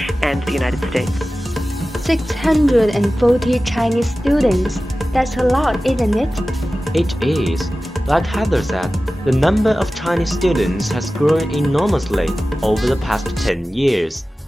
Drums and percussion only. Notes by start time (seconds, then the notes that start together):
0.09 kick, cross-stick, closed hi-hat
0.23 closed hi-hat
0.33 low bongo
0.47 cross-stick, closed hi-hat, high conga
0.58 kick, closed hi-hat, low bongo
0.72 high bongo, low conga
0.82 cross-stick, high conga
0.96 closed hi-hat, low bongo
1.07 kick, closed hi-hat, high conga
1.21 cross-stick, low bongo
1.45 kick, closed hi-hat
1.56 kick, cross-stick, closed hi-hat, low bongo
1.70 closed hi-hat
1.80 low bongo, high conga, low conga
1.95 cross-stick, closed hi-hat, high bongo
2.05 kick, closed hi-hat
2.19 closed hi-hat, low bongo
2.30 cross-stick
2.43 closed hi-hat, low bongo, high conga
2.55 kick, closed hi-hat
2.68 cross-stick, closed hi-hat, high bongo, low conga
2.79 low bongo, high conga
2.93 closed hi-hat
3.03 kick, cross-stick, closed hi-hat, low bongo, high conga
3.17 high bongo
3.28 high bongo, high conga
3.42 cross-stick, closed hi-hat, low bongo, low conga
3.53 kick, closed hi-hat, high conga
3.67 kick, closed hi-hat, low bongo
3.77 cross-stick, high conga, low conga
3.92 closed hi-hat
4.02 kick, closed hi-hat
4.16 closed hi-hat, low bongo
4.27 cross-stick
4.40 closed hi-hat, high conga
4.51 kick, closed hi-hat, low bongo
4.65 cross-stick, high bongo, low conga
4.75 low bongo, high conga
4.90 closed hi-hat
5.00 kick, cross-stick, closed hi-hat, high conga
5.14 low bongo
5.39 kick, cross-stick, closed hi-hat, low bongo
5.50 kick, closed hi-hat
5.64 closed hi-hat
5.74 cross-stick, low bongo, high conga, low conga
5.88 closed hi-hat, high bongo
5.99 kick, closed hi-hat, low bongo
6.13 cross-stick, closed hi-hat
6.37 closed hi-hat, low bongo, high conga
6.48 kick, cross-stick, closed hi-hat
6.62 high bongo, low bongo, low conga
6.72 high conga
6.87 cross-stick, closed hi-hat
6.97 kick, closed hi-hat, low bongo, high conga
7.11 high bongo
7.22 cross-stick, high bongo, low bongo
7.36 closed hi-hat, low conga
7.46 kick, closed hi-hat, high conga
7.60 kick, cross-stick, closed hi-hat, low bongo
7.70 high conga, low conga
7.85 closed hi-hat, low bongo
7.96 kick, cross-stick, closed hi-hat
8.09 closed hi-hat
8.20 low bongo
8.34 cross-stick, closed hi-hat, high conga
8.45 kick, closed hi-hat, low bongo
8.58 high bongo, low conga
8.69 cross-stick, high conga
8.83 closed hi-hat, low bongo
8.94 kick, closed hi-hat, high conga
9.08 cross-stick, low bongo
9.32 kick, closed hi-hat
9.43 kick, cross-stick, closed hi-hat, low bongo
9.57 closed hi-hat
9.67 low bongo, high conga, low conga
9.81 cross-stick, closed hi-hat, high bongo
9.92 closed hi-hat
10.06 closed hi-hat, low bongo
10.17 cross-stick
10.31 closed hi-hat, low bongo, high conga
10.41 closed hi-hat
10.55 cross-stick, closed hi-hat, high bongo, low conga
10.65 low bongo, high conga
10.80 closed hi-hat
10.91 cross-stick, closed hi-hat, low bongo, high conga, low conga
11.04 closed hi-hat, high bongo
11.15 high bongo, high conga
11.28 cross-stick, closed hi-hat, low bongo, low conga
11.40 closed hi-hat, high conga
11.53 closed hi-hat, low bongo
11.65 cross-stick, high conga, low conga
11.78 cross-stick, closed hi-hat
11.89 kick, closed hi-hat, shaker
12.03 closed hi-hat, low bongo
12.13 cross-stick, shaker
12.28 closed hi-hat, high conga, shaker
12.38 kick, closed hi-hat, low bongo, shaker
12.52 cross-stick, high bongo, low conga
12.63 low bongo, high conga, shaker
12.76 closed hi-hat, shaker
12.87 kick, cross-stick, closed hi-hat, high conga, shaker
13.01 low bongo
13.12 shaker
13.26 kick, cross-stick, closed hi-hat, low bongo, shaker
13.37 kick, closed hi-hat, shaker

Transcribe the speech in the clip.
and the United States. 640 Chinese students. That's a lot, isn't it? It is. Like Heather said, the number of Chinese students has grown enormously over the past 10 years.